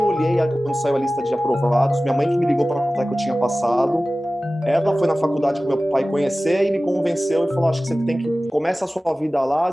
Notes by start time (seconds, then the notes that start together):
Already playing: C3 A#4
0.00 G#5
0.17 C3
0.34 A#4
0.51 G#4
0.68 G#5
0.86 G#4
1.03 G#5
1.21 A#4
1.38 G#5
1.54 C#3
1.73 F5
1.90 B4
2.08 F5
2.24 F4
2.43 F5
2.60 B4
2.77 F5
2.95 G#3
3.13 F5
3.31 B4
3.50 F5
3.68 F4
3.87 F5
4.06 B4
4.24 F5
4.42 D#3
4.62 D5
4.81 G4
5.01 D5
5.21 D4
5.40 D5
5.60 G4
5.80 D5
5.99 G3
6.18 D5
6.38 G4
6.57 D5
6.76 D4
6.95 D5
7.14 G4
7.33 D5
7.51 C3
7.87 A#3
8.24 A#4